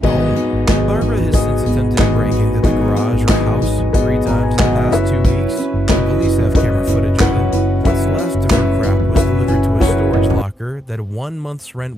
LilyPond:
<<
  \new Staff \with { instrumentName = "Grand piano" } { \time 4/4 \key gis \minor \tempo 4 = 92 << { gis,4. r2 r8 | gis,4. r4 ais''16 gis''16 fis''16 e''8. | r1 | r2 r8 gis''8 fis''8 dis''8 | } \\ { <b fis' gis' dis''>8. r16 <b fis' gis' dis''>8. r16 <b fis' gis' dis''>8. r16 <b fis' gis' dis''>8. r16 | <b fis' gis' dis''>8. r16 <b fis' gis' dis''>8. r16 <b fis' gis' dis''>8. r16 <b fis' gis' dis''>8 <cis' fis' b' e''>8~ | <cis' fis' b' e''>8 r8 <cis' fis' b' dis''>8. r16 <cis' fis' b' dis''>8. r16 <cis' fis' b' fis''>8. r16 | <cis' fis' b' e''>8. r16 <cis' fis' b' e''>8. r16 <cis' fis' b' e''>8. r16 <cis' fis' ais' b' cis''>8. r16 | } >> }
  \new Staff \with { instrumentName = "Steel-string acoustic guitar" } { \time 4/4 \key gis \minor <gis, dis fis b dis' gis'>8 <fis b dis' gis'>8 <gis, dis fis b dis' gis'>8 <fis b dis' gis'>8 <fis b dis' gis'>8 <fis b dis' gis'>8 <gis, dis fis b dis' gis'>8 <fis b dis' gis'>8 | <gis, dis fis b dis' gis'>8 <fis b dis' gis'>8 <gis, dis fis b dis' gis'>8 <fis b dis' gis'>8 <fis b dis' gis'>8 <fis b dis' gis'>8 <gis, dis fis b dis' gis'>8 <cis' e' b'>8 | <fis cis' e' b'>8 <cis' e' b'>8 <fis cis' e' b'>8 <cis' e' b'>8 <fis cis' e' b'>8 <cis' e' b'>8 <fis cis' e' b'>8 <cis' e' b'>8 | <fis cis' e' b'>8 <cis' e' b'>8 <fis cis' e' b'>8 <cis' e' b'>8 <fis cis' e' b'>8 <cis' e' b'>8 <fis cis' e' b'>8 <cis' e' b'>8 | }
  \new Staff \with { instrumentName = "Fingered electric bass" } { \clef bass \time 4/4 \key gis \minor gis,,8 r16 gis,,16 gis,,8 gis,,8 gis,,8 gis,,8 gis,,8 gis,,8 | gis,,8 r16 gis,,16 gis,,8 gis,,8 gis,,8 gis,,8 gis,,8 fis,,8~ | fis,,8 r16 fis,,16 fis,,8 fis,,8 fis,,8 fis,,8 fis,,8 fis,,8 | fis,,8 r16 fis,,16 fis,,8 fis,,8 fis,,8 fis,,8 fis,,8 fis,,8 | }
  \new DrumStaff \with { instrumentName = "Drums" } \drummode { \time 4/4 <cymc bd>8 hh8 <hc hh bd sn>8 hh16 tomfh16 <hh bd>8 <hh tomfh>8 <hc hh bd sn>8 hh8 | <hh bd>8 hh8 <hc hh bd sn>8 hh16 tomfh16 <hh bd>8 <hh tomfh>8 <hc hh bd sn>8 hh8 | <hh bd>8 hh8 <hc hh bd sn>8 hh16 tomfh16 <hh bd>8 <hh tomfh>8 <hc hh bd sn>16 tomfh16 hh8 | <hh bd>8 hh8 <hc hh bd sn>8 hh16 tomfh16 <hh bd>8 <hh tomfh>8 <bd sn>8 toml16 tomfh16 | }
>>